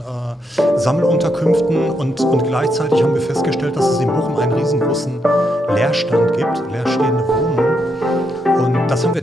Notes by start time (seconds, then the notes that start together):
0.58 F3 D4 A4 D5
1.02 F3 D4 A4 C5
1.46 F3 D4 A4 A#4
1.75 E3 C4 G4
2.19 E3 C4 G4
2.33 A4
2.63 A4
2.91 F3 C4 G4 A#4
3.35 F3 C4 G4 A4
3.79 F3 C4 G4
4.08 E3 D4 A4
4.38 A4
4.52 E3 D4 A4
4.81 E3 D4 A4
5.24 F3 D4 A4 D5
5.68 F3 D4 A4 C5
6.12 F3 D4 A4 A#4
6.41 E3 C4 G4
6.85 E3 C4 G4
7.00 A4
7.29 A4
7.58 F3 C4 G4 A#4
8.01 F3 C4 G4 A4
8.45 F3 C4 G4
8.74 E3 D4 A4
9.04 A4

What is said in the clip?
äh, Sammelunterkünften und, und gleichzeitig haben wir festgestellt, dass es in Bochum einen riesengroßen Leerstand gibt, leerstehende Wohnungen. Und das haben wir